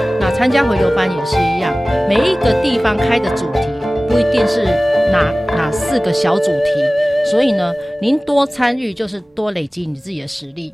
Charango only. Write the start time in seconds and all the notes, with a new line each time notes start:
0.08 D5 F5
0.21 G4 A#4 D5 G5 A#5
0.49 A#4 D5 G5 A#5
0.62 A#4 D5 A#5
0.75 G4 A#4 D5 G5 A#5
1.03 A#4 D5 G5 A#5
1.18 A#4 D5 A#5
1.31 A4 C5 F5
1.59 A4 C5 F5
1.71 C5 F5
1.85 A4 C5 F5
2.13 A4 C5 F5
2.27 C5 F5
2.41 A4 C5 F5
2.68 A4 C5 F5
2.83 C5 F5
2.97 A4 C5 F5
3.24 A4 C5 F5
3.40 C5 F5
3.53 A4 D5 F5
3.81 A4 D5 F5
3.95 D5 F5
4.10 A4 D5 F5
4.37 A4 D5 F5
4.52 D5 F5
4.65 A4 D5 F5
4.93 A4 D5 F5
5.07 D5 F5
5.20 A4 D5 F5
5.48 A4 D5 F5
5.62 D5 F5
5.72 A4
5.81 D5
5.88 F5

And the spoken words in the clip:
那参加回流班也是一样，每一个地方开的主题不一定是哪哪四个小主题，所以呢，您多参与就是多累积你自己的实力。